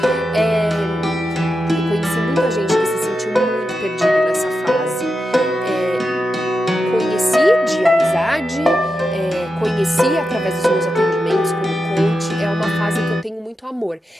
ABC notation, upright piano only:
X:1
M:4/4
L:1/16
Q:"Swing 16ths" 1/4=90
K:Em
V:1 name="Upright piano"
B6 z8 B2 | A4 B4 ^d4 B4 | B12 ^d3 e- | e4 d2 c4 z2 B4 |
B2 A2 G8 z4 |]